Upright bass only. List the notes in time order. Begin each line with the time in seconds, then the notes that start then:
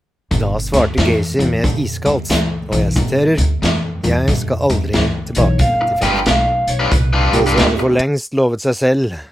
0.31 G1
0.73 D2
0.97 F2
1.39 E2
1.64 F2
2.05 E2
2.29 D2
2.71 B1
2.96 G1
3.38 D2
3.62 F2
4.04 E2
4.28 F2
4.70 E2
4.94 D2
5.36 B1
5.59 G1
6.02 G1
6.26 B1
6.67 B1
6.91 C2
7.33 C2
7.57 D2